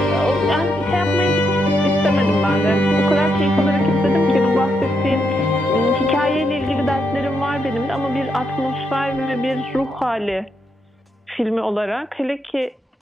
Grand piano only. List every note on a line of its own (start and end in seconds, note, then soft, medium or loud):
0.00 0.87 G1 soft
0.00 0.87 G2 soft
0.00 0.42 G3 soft
0.00 0.43 D4 soft
0.00 0.43 A#4 soft
0.42 0.81 G3 soft
0.42 0.81 D4 soft
0.42 0.81 A#4 soft
0.87 2.08 G2 soft
1.06 1.39 D4 soft
1.27 1.59 D3 soft
1.48 1.79 G3 soft
1.68 1.99 D4 soft
1.87 2.19 G3 soft
2.09 3.31 G2 soft
2.27 2.59 D4 soft
2.48 2.81 D3 soft
2.68 3.02 G3 soft
2.91 3.25 D4 soft
3.11 3.33 G3 soft
3.34 4.80 G2 soft
3.57 3.95 C4 soft
3.81 4.19 D#3 soft
4.04 4.44 G3 soft
4.28 4.70 C4 soft
4.54 4.97 G3 soft
4.82 6.56 G2 soft
5.10 5.57 C4 soft
5.39 5.89 D#3 soft
5.69 6.21 G3 soft
6.03 6.50 C4 soft
6.35 6.61 G3 soft
6.60 9.74 G2 soft
6.67 9.81 G3 soft
6.75 9.88 A#3 soft
6.82 9.95 D4 soft
6.89 10.03 A#4 soft